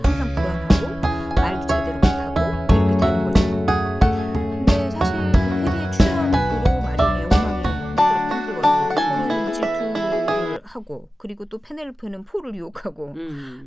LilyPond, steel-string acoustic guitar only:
\new Staff \with { instrumentName = "Steel-string acoustic guitar" } { \time 4/4 \key cis \phrygian \tempo 4 = 91 << { r4 cis'8 e'8 cis'8 gis'4. | <fis a cis' gis'>4 a8 cis'8 a8 gis'4. | r1 | r1 | } \\ { <cis e>8 e2. e8 | fis,8 fis2. fis8 | r1 | r1 | } >> }